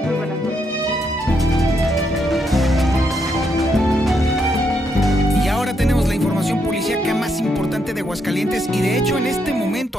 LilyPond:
<<
  \new Staff \with { instrumentName = "Violin section" } { \time 3/4 \key e \minor \tempo 4 = 146 b'8 b'8 dis''8 dis''8 b''8. a''16 | g''8. e''8. d''8 d''8. fis''16 | e''8 g''8 c'''4 g''8. e''16 | a''8. fis''16 fis''8 g''8 fis''4~ |
fis''2 cis'8 d'8 | \key a \major e'8 fis'8 e'8 gis'8 fis'8 e'8 | d'16 cis'16 d'4 r4 fis'8 | fis'8 gis'8. fis'8. e'8 d'8 | }
  \new Staff \with { instrumentName = "Nylon-string guitar" } { \time 3/4 \key e \minor <dis a b fis'>4 <dis a b fis'>4 <dis a b fis'>4 | <e, b, e g d' e'>4 <e g d' e'>4 <e g d' e'>8 <e g d' e'>8 | <c e g c' e'>4 <e g c' e'>4 <e g c' e'>8 <g c' e'>8 | <d a c' fis'>4 <d a c' fis'>4 <d a c' fis'>4 |
<g, d g b d' g'>4 <g b d' g'>4 <e b d' gis'>8 <e b d' gis'>8 | \key a \major <a, e a cis' e'>4 <e a cis' e'>8 <a cis' e'>8 <e a cis' e'>4 | <d a d' fis'>4 <d a d' fis'>8 <a d' fis'>8 <d a d' fis'>8 <a d' fis'>8 | <b, fis b d' fis'>4 <fis b d' fis'>4 <fis b d' fis'>4 | }
  \new Staff \with { instrumentName = "Upright bass" } { \clef bass \time 3/4 \key e \minor r2. | e,,2 r4 | c,2 r4 | d,2 r4 |
g,,2 e,,4 | \key a \major r2. | r2. | r2. | }
>>